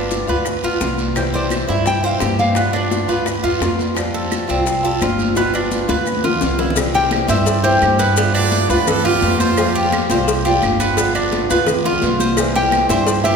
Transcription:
Already playing: G1 G3 B3 D4 F4
0.11 high bongo, high conga, short guiro, maracas
0.27 D2 B3 F4 B4, high bongo, high conga, short guiro, maracas
0.45 muted steel-string acoustic guitar stroke, high bongo, long guiro, claves, maracas
0.63 D2 B3 F4, high bongo, high conga, maracas
0.81 C2 G3 B3 F4, high bongo, low bongo, high conga, short guiro, maracas
0.98 high conga, short guiro, maracas
1.15 C3 E3 G3 C4 E4 C5, high bongo, high conga, long guiro, claves, maracas
1.33 C5 D5, high conga, maracas
1.50 high bongo, high conga, short guiro, claves, maracas
1.67 G2 E3 G3 C4 E4 E5, high conga, short guiro, maracas
1.86 G5, muted steel-string acoustic guitar stroke, high bongo, long guiro, maracas
2.03 E3 G3 C4 E4 C5 F5, high conga, maracas
2.20 G2 E3 G3 C4 E4 G4 E5, high bongo, low bongo, high conga, short guiro, claves, maracas
2.39 F5, high conga, short guiro, maracas
2.55 G3 B3 F4, high bongo, long guiro, maracas
2.73 D4 D5, high bongo, high conga, claves, maracas
2.91 high bongo, high conga, short guiro, maracas
3.08 D2 B3 F4 B4, high bongo, high conga, short guiro, maracas
3.26 muted steel-string acoustic guitar stroke, high bongo, high conga, long guiro, claves, maracas
3.43 E2 B3 F4, high bongo, high conga, maracas
3.60 F2 G3 B3 F4, high bongo, low bongo, high conga, short guiro, maracas
3.79 high conga, short guiro, maracas
3.95 F3 G3 C4 F4, high bongo, high conga, long guiro, claves, maracas
4.14 A4, high conga, maracas
4.32 high bongo, high conga, short guiro, claves, maracas
4.48 C2 G3 C4 F4, high conga, short guiro, maracas
4.66 muted steel-string acoustic guitar stroke, high bongo, high conga, long guiro, maracas
4.83 G3 C4 F4 A4, high conga, maracas
5.00 G1 F3 G3 C4 F4, high bongo, low bongo, high conga, short guiro, claves, maracas
5.19 high conga, short guiro, maracas
5.35 G3 B3 F4, high bongo, high conga, long guiro, maracas
5.54 D4, high bongo, high conga, claves, maracas
5.71 high conga, short guiro, maracas
5.88 D2 B3 F4 B4, low bongo, high conga, short guiro, maracas
6.01 high conga
6.05 muted steel-string acoustic guitar stroke, long guiro, claves, maracas
6.12 high conga
6.24 B3 F4, low bongo, low conga, maracas
6.35 low conga
6.41 C2 G3 B3 F4, low bongo, short guiro, maracas
6.59 E4, low bongo, low conga, short guiro, maracas
6.70 low conga
6.76 C3 E3 G3 C4 E4, cowbell, high conga, long guiro, claves, maracas
6.95 G4 G5, high conga, maracas
7.11 cowbell, high conga, short guiro, claves, maracas
7.27 G2 E3 G3 C4 E4 C5 E5, cowbell, high conga, short guiro, maracas
7.45 D5, muted steel-string acoustic guitar stroke, cowbell, high conga, long guiro, maracas
7.64 E3 G3 C4 E4 G4 C5, high conga, maracas
7.81 G2 E3 G3 C4 E4, cowbell, high conga, short guiro, claves, maracas
7.99 B3 B4, high conga, short guiro, maracas
8.16 G3 B3 F4, cowbell, high conga, long guiro, maracas
8.34 D4 D5, high conga, claves, maracas
8.52 cowbell, high conga, short guiro, maracas
8.69 D2 B3 F4 B4, high conga, short guiro, maracas
8.87 A4, muted steel-string acoustic guitar stroke, cowbell, high conga, low conga, long guiro, claves, maracas
9.04 B3 F4 G4, high conga, low conga, maracas
9.22 F2 G3 B3 F4, cowbell, high conga, short guiro, maracas
9.40 F4 C5, high conga, short guiro, maracas
9.57 F3 G3 C4 F4, cowbell, high conga, long guiro, claves, maracas
9.75 G4, high conga, maracas
9.92 cowbell, high conga, short guiro, claves, maracas
10.10 C2 G3 C4 F4 C5, cowbell, high conga, short guiro, maracas
10.28 muted steel-string acoustic guitar stroke, cowbell, high conga, long guiro, maracas
10.45 G3 C4 F4 G4, high conga, maracas
10.62 G1 F3 G3 C4 F4, cowbell, high conga, short guiro, claves, maracas
10.80 B3, high conga, short guiro, maracas
10.97 G3 B3 F4, cowbell, high conga, long guiro, maracas
11.15 D4, high conga, claves, maracas
11.32 cowbell, high conga, short guiro, maracas
11.50 D2 B3 F4 B4, high conga, short guiro, maracas
11.67 muted steel-string acoustic guitar stroke, cowbell, high conga, low conga, long guiro, claves, maracas
11.84 B3 F4, high conga, low conga, maracas
12.02 C2 G3 B3 F4, cowbell, high conga, short guiro, maracas
12.19 C5, high conga, short guiro, maracas
12.37 C3 E3 G3 C4 E4, cowbell, high conga, long guiro, claves, maracas
12.54 G4 G5, high conga, maracas
12.72 cowbell, high conga, short guiro, claves, maracas
12.89 G2 E3 G3 C4 E4 C5 E5, cowbell, high conga, short guiro, maracas
13.06 D5, muted steel-string acoustic guitar stroke, cowbell, high conga, long guiro, maracas
13.24 E3 G3 C4 E4 G4 E5, high conga, maracas

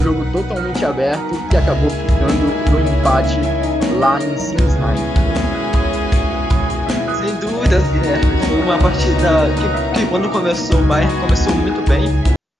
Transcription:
Already playing: B1 F#3 B3 D#4 A#4 B4 F#5
0.00 D#4 F#4 A#4
0.35 F#5, muted clean electric guitar stroke, closed hi-hat, muted conga
0.56 D#4 F#4 A#4, closed hi-hat
0.73 F#4 F#5 G#5, muted clean electric guitar stroke, snare, closed hi-hat, high conga
1.12 D#4 F#4 A#4 A#5, closed hi-hat
1.32 muted clean electric guitar stroke, snare, closed hi-hat, high conga
1.50 C#2 C#3 E3 G#3 A#3 C#4 E4 G#4 A#4 D#5 E5 G#5, kick, crash, muted conga
1.90 closed hi-hat
2.09 D#2, muted clean electric guitar stroke, kick, closed hi-hat
2.27 D#4 D#5, snare, closed hi-hat, high conga
2.47 muted clean electric guitar stroke, closed hi-hat
2.66 C#2 E3 A#3 E4 A#4 D#5 E5, kick, closed hi-hat, low conga
2.85 C#4 C#5, muted clean electric guitar stroke, closed hi-hat
3.03 E4 E5, muted clean electric guitar stroke, closed hi-hat, muted conga, low conga
3.24 muted clean electric guitar stroke, closed hi-hat
3.43 E4 A#4 E5, closed hi-hat, muted conga
3.61 D#4 D#5, muted clean electric guitar stroke, closed hi-hat
3.80 C#4 A#4 C#5 A#5, muted clean electric guitar stroke, snare, closed hi-hat, high conga
4.01 E4 A#4 D#5, closed hi-hat
4.20 muted clean electric guitar stroke, closed hi-hat
4.40 muted clean electric guitar stroke, closed hi-hat, high conga
4.55 C#2 B2 G#3 B3 C#4 E4 F#4 G#4 B4 G#5, kick, closed hi-hat, muted conga
4.60 G#4 B4
4.96 closed hi-hat, muted conga
5.16 D#2, muted clean electric guitar stroke, kick, closed hi-hat
5.26 A#4
5.32 G#3 G#4, closed hi-hat, high conga
5.36 snare
5.55 muted clean electric guitar stroke
5.73 E4 G#4 C#5, kick, closed hi-hat
5.93 muted clean electric guitar stroke, closed hi-hat
6.12 muted clean electric guitar stroke, kick, closed hi-hat, muted conga
6.31 muted clean electric guitar stroke
6.50 E4 G#4 C#5, kick, closed hi-hat, muted conga, low conga
6.70 muted clean electric guitar stroke, closed hi-hat
6.87 E4 E5, muted clean electric guitar stroke, snare, closed hi-hat, high conga
7.08 E4 G#4 B4, closed hi-hat
7.27 muted clean electric guitar stroke, closed hi-hat
7.46 muted clean electric guitar stroke, snare, closed hi-hat, high conga
7.57 D5
7.63 C#2 C#3 A#3 C#4 D#4 F#4 A#4 D#5 A#5, kick, closed hi-hat, muted conga
7.85 closed hi-hat
8.03 closed hi-hat
8.23 D#2, muted clean electric guitar stroke, kick, closed hi-hat
8.41 C#4 C#5, snare, closed hi-hat, high conga
8.62 muted clean electric guitar stroke
8.80 C#2 C#4 D#4 B4, kick, snare, closed hi-hat, low conga
8.98 B3 B4, muted clean electric guitar stroke, closed hi-hat
9.17 D#4 D#5, muted clean electric guitar stroke, closed hi-hat, muted conga, low conga
9.38 muted clean electric guitar stroke, closed hi-hat
9.57 C#4 D#4 B4, closed hi-hat, muted conga
9.74 E4 E5, muted clean electric guitar stroke, closed hi-hat
9.92 F#4 F#5, muted clean electric guitar stroke, snare, closed hi-hat, high conga
10.15 C#4 D#4 A#4
10.34 muted clean electric guitar stroke, closed hi-hat
10.53 muted clean electric guitar stroke, snare, closed hi-hat, high conga
10.70 C#2 E3 F#3 G#3 B3 D#4 F#4 G#4 D#5 G#5, kick, closed hi-hat, muted conga
10.74 B4
10.91 closed hi-hat
11.09 closed hi-hat, muted conga
11.29 D#2, muted clean electric guitar stroke, kick, closed hi-hat
11.46 G#4 G#5, snare, closed hi-hat, high conga
11.69 muted clean electric guitar stroke
11.86 C#2 D#4 G#4 C#5, kick, closed hi-hat
12.06 muted clean electric guitar stroke, closed hi-hat
12.25 C#2 C#3 E3 B3 C#4 E4 E5, muted clean electric guitar stroke, kick, closed hi-hat, muted conga

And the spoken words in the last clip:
jogo totalmente aberto que acabou ficando no empate lá em Sinsheim. Sem dúvidas, Guilherme. Foi uma partida que, que quando começou o Bayern começou muito bem,